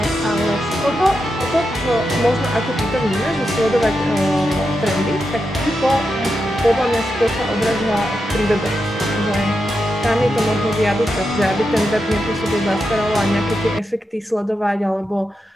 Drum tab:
CC |x---------------|----------------|x---------------|----------------|
RD |--x-x-x-x-x-x-x-|x-x-x-x-x-x-x-x-|--x-x-x-x-x-x-x-|x-x-x-x-x-x-x-x-|
SD |----o-------o---|----o----o--o---|----o-------o---|---oo-------o---|
BD |o-----o---o-----|o-----o---o-----|o-----o---o-----|o-----o---o-----|

CC |x---------------|
RD |--x-x-x-x-x-x-x-|
SD |----o-------o---|
BD |o-----o---o-----|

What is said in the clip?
ale... Toto, toto, čo možno ako ty to vnímaš, že sledovať uh, trendy, tak to podľa mňa skôr sa odráža pri weboch, že tam je to mhm. možno žiaduce, že aby ten web nepôsobil zastaralo a nejaké tie efekty sledovať, alebo